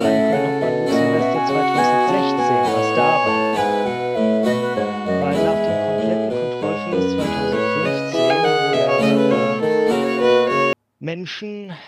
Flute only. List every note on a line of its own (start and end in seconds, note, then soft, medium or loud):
0.04 0.34 E5 medium
0.33 0.61 F#5 medium
0.61 0.68 E5 medium
0.92 1.23 D#5 medium
1.21 1.36 E5 medium
1.35 1.51 G#5 medium
1.49 1.80 F#5 medium
1.78 2.10 G#5 medium
2.09 2.41 A5 medium
2.39 2.70 G#5 medium
2.68 2.97 F#5 medium
2.98 3.27 G#5 medium
3.27 3.59 A5 medium
3.57 3.88 G#5 medium
3.86 4.17 F#5 medium
4.15 4.45 E5 medium
4.46 4.52 D#5 medium
4.61 4.76 B4 medium
4.76 4.83 C#5 medium
5.05 5.23 D#5 medium
5.22 5.35 F#5 medium
5.36 6.28 E5 medium
7.22 8.09 B4 medium
8.12 9.00 G#4 medium
9.02 9.92 A4 medium
9.91 10.73 F#4 medium